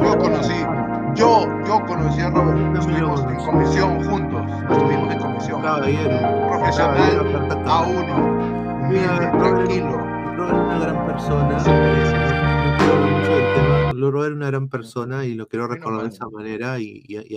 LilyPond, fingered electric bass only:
\new Staff \with { instrumentName = "Fingered electric bass" } { \clef bass \time 6/8 \key ees \major \tempo 4. = 52 bes,,4. aes,,4 d,8 | ees,4. ees,4 g,,8 | aes,,4. g,,4 fes,,8 | f,,4. bes,,4 a,,8 |
bes,,4. bes,,4 d,8 | ees,4 d,8 g,,4 d,8 | }